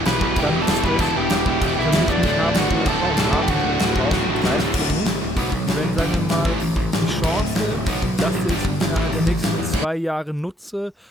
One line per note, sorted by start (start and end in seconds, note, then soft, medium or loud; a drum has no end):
0.05 0.19 B1 medium
0.05 0.22 E2 loud
0.05 0.20 B2 loud
0.05 0.21 E3 loud
0.05 0.36 B4 medium
0.05 0.38 B5 loud
0.05 snare loud
0.05 crash medium
0.21 0.34 B1 loud
0.21 0.36 E2 medium
0.21 0.37 B2 medium
0.21 0.37 E3 medium
0.21 kick loud
0.36 0.49 E1 loud
0.36 0.54 E2 medium
0.36 0.53 B2 loud
0.36 0.52 E3 loud
0.36 0.60 G4 loud
0.36 0.62 G5 loud
0.36 kick loud
0.36 crash medium
0.53 0.65 E1 loud
0.53 0.67 E2 medium
0.53 0.68 B2 medium
0.53 0.68 E3 loud
0.61 0.83 A4 medium
0.61 0.83 A5 loud
0.67 0.80 E1 loud
0.67 0.85 E2 medium
0.67 0.84 B2 loud
0.67 0.83 E3 loud
0.67 snare loud
0.67 crash medium
0.84 0.96 G1 loud
0.84 0.99 E2 medium
0.84 1.00 B2 loud
0.84 0.99 E3 medium
0.84 0.99 B4 medium
0.84 1.01 B5 loud
0.84 kick medium
0.99 1.12 E1 loud
0.99 1.15 E2 loud
0.99 1.15 B2 loud
0.99 1.15 E3 loud
0.99 1.14 A4 medium
0.99 1.16 A5 loud
0.99 kick loud
0.99 crash medium
1.16 1.28 E1 medium
1.16 1.30 E2 medium
1.16 1.31 B2 loud
1.16 1.32 E3 loud
1.16 1.75 G4 medium
1.16 1.81 G5 medium
1.30 1.43 E1 medium
1.30 1.47 E2 loud
1.30 1.46 B2 loud
1.30 1.46 E3 loud
1.30 snare loud
1.30 crash medium
1.46 1.59 E1 medium
1.46 1.61 E2 medium
1.46 1.62 B2 loud
1.46 1.62 E3 loud
1.46 kick loud
1.61 1.74 E1 loud
1.61 1.78 E2 loud
1.61 1.77 B2 loud
1.61 1.76 E3 loud
1.61 kick loud
1.61 crash medium
1.78 1.91 B1 medium
1.78 1.92 E2 medium
1.78 1.93 B2 loud
1.78 1.92 E3 loud
1.78 2.07 E4 medium
1.78 2.10 E5 loud
1.92 2.06 E1 loud
1.92 2.08 E2 medium
1.92 2.08 B2 medium
1.92 2.07 E3 loud
1.92 snare loud
1.92 crash medium
2.08 2.21 E1 loud
2.08 2.24 E2 medium
2.08 2.24 B2 medium
2.08 2.23 E3 loud
2.08 2.53 D4 medium
2.08 2.58 D5 medium
2.08 kick medium
2.23 2.37 D1 loud
2.23 2.40 D2 loud
2.23 2.39 A2 loud
2.23 2.39 D3 loud
2.23 kick loud
2.23 crash medium
2.39 2.53 D1 medium
2.39 2.55 D2 medium
2.39 2.54 A2 medium
2.39 2.56 D3 loud
2.54 2.68 A1 medium
2.54 2.72 D2 loud
2.54 2.71 A2 loud
2.54 2.71 D3 loud
2.54 2.86 F#4 medium
2.54 2.88 F#5 medium
2.54 snare loud
2.54 crash medium
2.71 2.83 A1 loud
2.71 2.87 D2 medium
2.71 2.87 A2 loud
2.71 2.88 D3 loud
2.71 kick medium
2.86 2.99 D1 loud
2.86 3.04 D2 loud
2.86 3.03 A2 loud
2.86 3.03 D3 loud
2.86 3.16 A4 medium
2.86 3.17 A5 loud
2.86 kick loud
2.86 crash medium
3.03 3.15 D1 loud
3.03 3.18 D2 medium
3.03 3.18 A2 loud
3.03 3.19 D3 loud
3.17 3.30 D1 loud
3.17 3.34 D2 medium
3.17 3.33 A2 loud
3.17 3.33 D3 loud
3.17 3.41 A4 medium
3.17 3.42 A5 medium
3.17 snare loud
3.17 crash medium
3.33 3.46 F#1 loud
3.33 3.47 D2 medium
3.33 3.48 A2 medium
3.33 3.48 D3 loud
3.33 kick medium
3.42 3.49 G4 medium
3.42 3.50 G5 medium
3.48 3.62 D1 loud
3.48 3.64 D2 loud
3.48 3.64 A2 loud
3.48 3.63 D3 loud
3.48 4.55 F#4 medium
3.48 4.59 F#5 medium
3.48 kick medium
3.48 crash medium
3.64 3.77 D1 medium
3.64 3.79 D2 medium
3.64 3.79 A2 medium
3.64 3.80 D3 medium
3.79 3.93 D1 loud
3.79 3.95 D2 loud
3.79 3.95 A2 loud
3.79 3.95 D3 loud
3.79 snare loud
3.79 crash medium
3.96 4.09 D1 loud
3.96 4.10 D2 medium
3.96 4.10 A2 medium
3.96 4.10 D3 medium
3.96 kick medium
4.11 4.24 D1 loud
4.11 4.27 D2 loud
4.11 4.26 A2 loud
4.11 4.26 D3 loud
4.11 kick loud
4.11 snare medium
4.27 4.40 A1 medium
4.27 4.42 D2 medium
4.27 4.42 A2 medium
4.27 4.43 D3 loud
4.44 4.56 D1 loud
4.44 4.58 D2 loud
4.44 4.58 A2 medium
4.44 4.58 D3 loud
4.44 snare loud
4.58 4.71 D1 medium
4.58 4.73 D2 medium
4.58 4.73 A2 medium
4.58 4.73 D3 loud
4.58 snare medium
4.74 4.87 D1 loud
4.74 4.89 D2 medium
4.74 4.89 A2 loud
4.74 4.90 D3 loud
4.74 kick loud
4.74 crash loud
4.90 5.03 D1 medium
4.90 5.04 D2 medium
4.90 5.04 A2 medium
4.90 kick medium
5.05 5.18 A1 medium
5.05 5.19 D2 medium
5.05 5.20 A2 medium
5.05 snare loud
5.05 open hi-hat medium
5.22 5.35 D1 medium
5.22 5.35 D2 medium
5.22 5.35 A2 medium
5.36 5.50 B1 loud
5.36 5.51 B2 medium
5.36 5.51 F#3 loud
5.36 5.51 B3 loud
5.36 kick loud
5.36 open hi-hat medium
5.52 5.65 B1 medium
5.52 5.66 B2 medium
5.52 5.66 F#3 medium
5.52 kick medium
5.67 5.81 B1 medium
5.67 5.81 B2 medium
5.67 5.82 F#3 medium
5.67 snare loud
5.67 open hi-hat medium
5.83 5.96 B1 loud
5.83 5.97 B2 medium
5.83 5.97 F#3 medium
5.98 6.12 G1 loud
5.98 6.13 G2 loud
5.98 6.13 D3 loud
5.98 6.13 G3 loud
5.98 kick loud
5.98 open hi-hat medium
6.13 6.27 G1 medium
6.13 6.28 G2 medium
6.13 6.29 D3 medium
6.13 kick medium
6.29 6.44 G#1 medium
6.29 6.44 G2 medium
6.29 6.44 D3 loud
6.29 snare loud
6.29 open hi-hat medium
6.45 6.58 A1 loud
6.45 6.59 A2 medium
6.45 6.59 E3 loud
6.45 6.61 A3 loud
6.45 kick loud
6.60 6.74 A1 loud
6.60 6.75 A2 medium
6.60 6.75 E3 medium
6.60 open hi-hat medium
6.76 6.89 A1 medium
6.76 6.91 A2 medium
6.76 6.91 E3 medium
6.76 kick medium
6.92 7.06 A1 medium
6.92 7.07 A2 medium
6.92 7.07 E3 medium
6.92 snare loud
6.92 open hi-hat medium
7.08 7.21 C#2 medium
7.08 7.22 A2 medium
7.08 7.23 E3 medium
7.24 7.37 D1 loud
7.24 7.38 D2 medium
7.24 7.39 A2 loud
7.24 7.39 D3 loud
7.24 kick loud
7.24 crash medium
7.40 7.53 D1 medium
7.40 7.54 D2 medium
7.40 7.54 A2 medium
7.40 kick medium
7.55 7.68 A1 medium
7.55 7.70 D2 medium
7.55 7.70 A2 loud
7.55 snare loud
7.55 open hi-hat medium
7.72 7.84 D1 medium
7.72 7.85 D2 medium
7.72 7.85 A2 medium
7.86 8.00 B1 loud
7.86 8.02 B2 medium
7.86 8.02 F#3 loud
7.86 8.02 B3 loud
7.86 kick loud
7.86 open hi-hat medium
8.02 8.15 B1 medium
8.02 8.17 B2 medium
8.02 8.17 F#3 medium
8.02 kick medium
8.18 8.31 B1 medium
8.18 8.32 B2 medium
8.18 8.32 F#3 medium
8.18 snare loud
8.18 open hi-hat medium
8.34 8.47 A1 loud
8.34 8.48 B2 medium
8.34 8.48 F#3 medium
8.49 8.62 G1 loud
8.49 8.63 G2 medium
8.49 8.64 D3 loud
8.49 8.64 G3 loud
8.49 kick loud
8.49 open hi-hat medium
8.65 8.78 G1 medium
8.65 8.79 G2 medium
8.65 8.79 D3 medium
8.65 kick medium
8.80 8.94 G1 medium
8.80 8.94 G2 medium
8.80 8.94 D3 medium
8.80 snare loud
8.80 open hi-hat medium
8.96 9.09 A1 medium
8.96 9.10 A2 medium
8.96 9.10 E3 medium
8.96 9.11 A3 medium
8.96 kick loud
9.11 9.25 A1 loud
9.11 9.25 A2 medium
9.11 9.26 E3 medium
9.11 open hi-hat medium
9.27 9.40 A1 medium
9.27 9.42 A2 medium
9.27 9.42 E3 medium
9.27 kick medium
9.43 9.56 A1 medium
9.43 9.56 A2 medium
9.43 9.57 E3 medium
9.43 snare loud
9.43 open hi-hat medium
9.58 9.72 E2 medium
9.58 9.72 A2 medium
9.58 9.73 E3 medium
9.73 9.86 D1 medium
9.73 9.86 D2 medium
9.73 9.86 A2 loud
9.73 9.86 D3 loud
9.73 kick loud
9.73 crash medium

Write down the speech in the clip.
dann ist es für mich nicht haben ist besser als brauchen. Haben ist besser als brauchen greift für mich, wenn, sagen wir mal, die Chance, dass ich es innerhalb der nächsten zwei Jahre nutze,